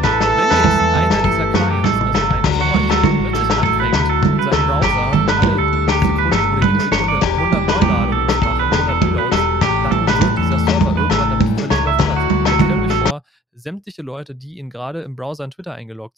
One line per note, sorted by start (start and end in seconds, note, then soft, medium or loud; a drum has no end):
0.00 0.32 A1 medium
0.00 1.23 A2 medium
0.00 0.62 E3 medium
0.00 0.66 D4 medium
0.00 0.20 B4 medium
0.00 kick medium
0.00 snare medium
0.04 1.80 E3 loud
0.04 1.80 A4 loud
0.04 muted conga soft
0.04 low agogo medium
0.20 0.49 A4 medium
0.20 snare medium
0.35 muted conga soft
0.50 0.79 E2 medium
0.50 0.79 B4 medium
0.50 snare medium
0.50 low agogo medium
0.63 3.05 E3 medium
0.63 kick medium
0.63 high conga medium
0.63 low conga medium
0.80 1.09 E2 medium
0.80 1.09 A4 medium
0.95 muted conga soft
0.95 low conga medium
1.10 1.52 G1 medium
1.10 snare medium
1.10 low agogo medium
1.24 2.41 A2 medium
1.24 2.41 G4 medium
1.24 1.53 A4 medium
1.24 kick medium
1.24 muted conga soft
1.54 1.82 F#2 medium
1.54 2.75 A3 medium
1.54 1.70 F#4 medium
1.54 snare medium
1.54 high conga medium
1.54 low agogo medium
1.71 1.84 G4 medium
1.84 2.12 A1 medium
1.84 2.15 B2 medium
1.84 2.12 A4 medium
1.84 kick medium
1.84 snare medium
1.84 high conga medium
2.01 mid tom soft
2.14 2.42 G1 medium
2.14 2.45 C#3 medium
2.14 2.43 A4 medium
2.14 snare medium
2.14 low agogo medium
2.31 kick medium
2.44 2.72 D2 loud
2.44 4.81 D3 medium
2.44 4.84 F#4 medium
2.44 kick medium
2.44 snare medium
2.44 crash medium
2.44 muted conga soft
2.44 low agogo medium
2.61 2.89 F#4 medium
2.74 3.02 D2 loud
2.74 3.65 A3 medium
2.74 high conga medium
2.90 3.03 A4 medium
2.90 snare medium
2.90 low agogo medium
3.03 3.19 D3 medium
3.03 3.93 F#3 medium
3.03 3.32 F#4 medium
3.03 kick medium
3.03 snare soft
3.03 high conga loud
3.19 3.89 A1 medium
3.33 4.53 E4 medium
3.33 3.62 A4 medium
3.33 snare soft
3.33 muted conga soft
3.50 snare medium
3.50 low agogo medium
3.63 4.24 A3 medium
3.63 3.79 A4 medium
3.63 kick medium
3.63 muted conga soft
3.80 4.08 B4 medium
3.93 4.21 D2 medium
3.93 4.80 F#3 medium
3.93 snare medium
3.93 muted conga soft
3.93 low agogo medium
4.10 4.38 A4 medium
4.23 4.38 D3 loud
4.23 5.12 A3 medium
4.23 kick medium
4.23 high conga medium
4.39 4.52 B4 medium
4.52 4.81 D2 medium
4.52 4.80 E4 medium
4.52 4.81 A4 medium
4.52 snare medium
4.52 low agogo medium
4.82 5.11 G1 loud
4.82 7.19 G2 medium
4.82 5.11 G4 medium
4.82 7.19 A4 medium
4.82 kick medium
4.82 snare medium
4.82 muted conga soft
4.82 low agogo medium
5.12 5.41 G1 loud
5.12 6.01 A3 medium
5.12 5.28 A4 medium
5.12 high conga medium
5.12 low conga medium
5.28 5.57 B4 medium
5.28 snare medium
5.28 low agogo medium
5.42 5.57 G2 medium
5.42 6.65 G3 medium
5.42 kick loud
5.42 high conga loud
5.58 6.28 D2 medium
5.58 5.87 A4 medium
5.73 6.91 D4 medium
5.73 muted conga soft
5.88 6.17 G4 medium
5.88 snare medium
5.88 low agogo medium
6.02 6.61 A3 medium
6.02 kick loud
6.02 muted conga soft
6.02 high conga medium
6.18 6.32 B4 medium
6.32 6.60 G1 loud
6.32 6.61 A4 medium
6.32 snare medium
6.32 low agogo medium
6.62 6.77 G2 loud
6.62 7.22 A3 medium
6.62 6.90 B4 loud
6.62 kick medium
6.62 high conga medium
6.79 snare soft
6.91 7.20 G1 loud
6.91 7.24 D4 medium
6.91 7.07 C#5 medium
6.91 snare medium
6.91 low agogo medium
7.08 7.21 D5 medium
7.21 7.50 E1 loud
7.21 9.02 E3 medium
7.21 9.05 G4 medium
7.21 kick medium
7.21 snare medium
7.21 muted conga soft
7.21 low agogo medium
7.38 7.67 G4 medium
7.51 7.80 E1 loud
7.51 8.43 D4 medium
7.51 high conga medium
7.68 7.81 B4 medium
7.68 snare medium
7.68 low agogo medium
7.81 7.96 E2 medium
7.81 8.71 B3 medium
7.81 8.10 G4 medium
7.81 kick medium
7.81 high conga loud
7.97 8.67 B1 medium
8.12 8.40 A4 medium
8.12 muted conga soft
8.29 snare medium
8.29 low agogo medium
8.42 9.63 D4 medium
8.42 8.58 A4 medium
8.42 kick medium
8.42 muted conga soft
8.59 8.87 B4 medium
8.71 8.99 E1 loud
8.71 9.59 B3 medium
8.71 snare medium
8.71 muted conga soft
8.71 low agogo medium
8.89 9.17 A4 medium
9.01 9.17 E2 medium
9.01 9.31 F#3 medium
9.01 kick medium
9.01 high conga medium
9.18 9.31 B4 medium
9.32 9.60 E1 loud
9.32 9.61 G3 medium
9.32 9.60 A4 medium
9.32 snare medium
9.32 low agogo medium
9.61 9.89 A1 medium
9.61 11.97 A2 medium
9.61 10.21 E3 medium
9.61 9.92 A3 medium
9.61 10.51 D4 medium
9.61 9.90 G4 medium
9.61 11.98 G4 medium
9.61 kick loud
9.61 snare medium
9.61 muted conga soft
9.61 low agogo medium
9.91 10.19 A1 loud
9.91 10.81 A3 medium
9.91 10.06 A4 medium
9.91 high conga medium
10.07 10.36 B4 medium
10.07 snare medium
10.07 low agogo medium
10.21 10.36 A2 loud
10.21 11.10 E3 medium
10.21 kick medium
10.21 snare soft
10.21 high conga loud
10.37 11.07 E2 medium
10.37 10.65 A4 medium
10.51 11.71 D4 medium
10.51 muted conga soft
10.67 snare medium
10.67 low agogo medium
10.81 11.41 A3 medium
10.81 kick loud
10.81 muted conga soft
10.81 high conga medium
10.97 11.10 B4 medium
11.10 11.39 A1 loud
11.10 11.99 E3 medium
11.10 11.39 A4 medium
11.10 snare medium
11.10 low agogo medium
11.40 11.56 A2 loud
11.40 12.00 A3 medium
11.40 kick medium
11.40 high conga medium
11.57 snare soft
11.70 11.99 C#2 loud
11.70 12.00 D4 medium
11.70 11.86 C#5 medium
11.70 snare medium
11.70 low agogo medium
11.87 12.00 E5 medium
11.99 12.28 D2 loud
11.99 13.11 D3 medium
11.99 12.58 F#3 medium
11.99 12.29 A3 medium
11.99 12.89 E4 medium
11.99 13.11 F#4 medium
11.99 kick loud
11.99 snare medium
11.99 muted conga soft
11.99 low agogo medium
12.16 12.45 F#4 medium
12.30 12.58 D2 loud
12.30 13.11 A3 medium
12.30 high conga medium
12.45 12.60 A4 medium
12.45 snare medium
12.45 low agogo medium
12.59 12.75 D3 medium
12.59 13.11 F#3 medium
12.59 12.89 F#4 medium
12.59 kick medium
12.59 high conga loud
12.77 13.11 A1 medium
12.89 13.06 C#4 medium
12.89 13.11 A4 medium
12.89 snare soft
12.89 muted conga soft
13.05 13.11 E4 soft
13.05 snare medium
13.05 low agogo medium